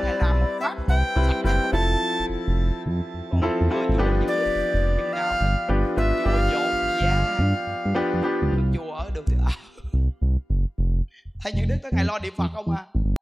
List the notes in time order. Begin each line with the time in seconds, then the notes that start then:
Already playing: G3 C4 E4 B4 D5
0.03 B1
0.21 B1
0.60 E5
0.78 C2
0.88 C2 G5
1.15 C2 G3 C4 E4 B4
1.44 F#1 G3 C4 E4 B4 G5
1.72 F1 F3 C4 E4 A4 A5
2.19 F1
2.29 F1
2.47 F1
2.85 F2
3.14 F2
3.32 F2
3.42 E2 F3 C4 E4 A4
3.60 E2
3.70 F3 C4 E4 A4
3.89 G#1
3.98 G1 F3 B3 D4 G4
4.28 D5
4.45 F1
4.55 F1
4.74 F1
5.13 F5
5.30 G1
5.40 G1
5.68 G1 F3 B3 D4 G4
5.97 G#1 F3 B3 D4 F4 E5
6.25 G1 F3 B3 D4 G4 F5
6.72 G1
6.82 G1
7.00 G1
7.38 G2
7.67 G2
7.85 G2
7.95 F2 F3 B3 D4 G4
8.13 F2
8.23 F3 B3 D4 G4
8.42 C#2
8.52 C2
8.98 B1
9.08 B1
9.27 B1
9.83 C2
9.93 C2
10.21 C2
10.50 F#1
10.78 F1
11.25 F1
11.35 F1
11.53 F1
11.91 F2
12.20 F2
12.38 F2
12.48 E2
12.66 E2
12.94 G#1
13.04 G1